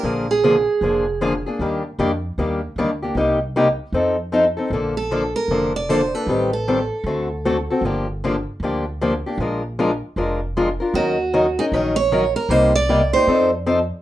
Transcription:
Already playing: A#4
0.03 A#1 D3 F3 A#3 D4 G#4
0.31 G#4
0.44 D3 F3 A#3 D4 G#4
0.81 F1 D3 F3 A#3 D4 G#4
1.21 D3 F3 A#3 D4 G#4
1.46 A#3 D4 G#4
1.59 D#2 D#3 G3 A#3 D4 G4
1.99 F2 D#3 G3 A#3 D4 G4
2.38 D#2 D#3 G3 A#3 D4 G4
2.76 D2 D#3 G3 A#3 D4 G4
3.03 A#3 D4 G4
3.15 C2 C3 G3 A#3 D#4 G4
3.56 C3 G3 A#3 D#4 G4
3.92 F2 F3 C4 D#4 A4
4.32 F3 C4 D#4 A4
4.57 C4 D#4 A4
4.70 A#1 D3 F3 A#3 D4 A4
4.97 A4
5.11 D3 F3 A#3 D4 A4
5.36 A#4
5.48 F1 D3 F3 A#3 D4 A4
5.76 D5
5.89 D3 F3 A#3 D4 A4 C5
6.14 A#3 D4 A4 B4
6.27 A1 D#3 G3 C4 G4 A4
6.53 A4
6.68 D#3 G3 C4 G4 A4
7.04 D2 D3 A3 C4 F#4 A4
7.45 D3 A3 C4 F#4 A4
7.70 C4 F#4 A4
7.81 G1 D3 F3 A#3 D4
7.86 G4
8.24 D3 F3 A#3 D4 G4
8.60 D2 D3 F3 A#3 D4
8.64 G4
9.01 D3 F3 A#3 D4 G4
9.26 A#3 D4 G4
9.38 A#1 F3 G#3 D4 F4 A#4
9.79 F3 G#3 D4 F4 A#4
10.16 F1 F3 G#3 D4 F4 A#4
10.57 F3 G#3 D4 F4 A#4
10.80 D4 F4 A#4
10.94 D#2 D#3 F#3 C#4 D#4 F#4 A#4
11.34 D#3 F#3 C#4 D#4 A#4
11.59 C#4 D#4 G#4 A#4
11.72 A#1 D#3 F#3 C#4 D#4 A#4
11.96 C#5
12.12 D#3 F#3 C#4 D#4 A#4
12.36 A#4
12.49 C2 C3 G3 A#3 D#4 G4 C5
12.75 D5
12.89 C3 G3 A#3 D#4 G4
13.13 A#3 D#4 G4 C5
13.27 F2 F3 C4 D#4 A4
13.66 F3 C4 D#4 A4

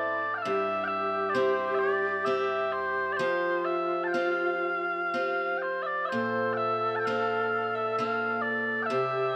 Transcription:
Already playing: A2 C4 E4 A4 D5
0.34 F5 G5
0.42 G2 G4 E5
0.84 E5 G5
1.29 D5
1.34 C4 E4 G4 C5
1.75 D5 E5
2.25 C4 E4 G4 E5
2.72 C5
3.13 D5
3.17 F3 G4 C5
3.21 F4
3.65 E5
4.04 G5 A5
4.13 C4 F4 G4 F5
5.14 C4 F4 G4
5.58 G5
5.62 C5
5.83 D5 E5
6.05 C5 E5
6.11 A#2 A4 C5
6.53 E5 G5
6.96 G5 A5
7.05 A#3 D4 C5 F5
7.75 E5
7.96 A#3 D4 F5
8.00 C5
8.42 D5
8.82 E5 G5
8.90 C3 G4 C5

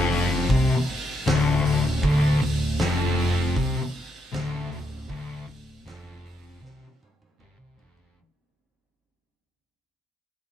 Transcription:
Already playing: F1 F2
0.12 open hi-hat
0.49 C2 C3, kick, open hi-hat
0.88 open hi-hat
1.26 D1 D2, snare, open hi-hat
1.65 D1 D2, open hi-hat
2.03 D1 D2, kick, open hi-hat
2.42 D1 D2, open hi-hat
2.79 F1 F2, snare, open hi-hat
3.18 open hi-hat
3.56 C2 C3, kick, open hi-hat
3.95 open hi-hat
4.32 D1 D2, snare, open hi-hat
4.70 D1 D2, open hi-hat
5.10 D1 D2, kick, open hi-hat
5.47 D1 D2, open hi-hat
5.84 F1 F2, snare, open hi-hat
6.26 open hi-hat
6.61 C2 C3, snare
7.03 high tom
7.22 high tom
7.39 G1 G2, mid tom
7.58 C2 C3
7.77 F1 F2, floor tom
7.97 floor tom

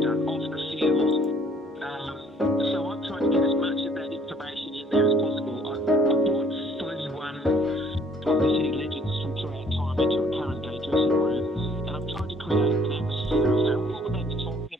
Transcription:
Already playing: D#3 C#4 D#4 F#4 A#4
0.81 C#4 D#4 F#4 A#4
0.99 C#4 D#4 F#4 A#4
2.40 G#2 C#4 D#4 G#4 C#5
3.20 C#4 D#4 G#4 B4
3.34 C#4 D#4 G#4 C#5
4.92 G#2 C#4 D#4 G#4 D#5
5.87 C#4 D#4 G#4 D#5
6.05 C#4 D#4 G#4 C#5
7.45 F#1 D#4 F#4 A#4 C#5
7.95 F#1
8.26 D#4 F#4 A#4 D#5
8.40 F#1 D#4 F#4 A#4 C#5
9.03 G#1
9.66 F1
9.97 F#1 D#4 F#4 A#4 C#5
10.47 F#1
10.92 F#1 D#4 F#4 A#4 C#5
11.10 D#4 F#4 A#4 C#5
11.55 A#1
12.19 F#1
12.50 G#1 G#2 D#4 F#4 G#4 B4
12.99 G#1
13.30 D#4 F#4 G#4 B4
13.44 G#1 D#4 F#4 G#4 B4
14.08 A#1

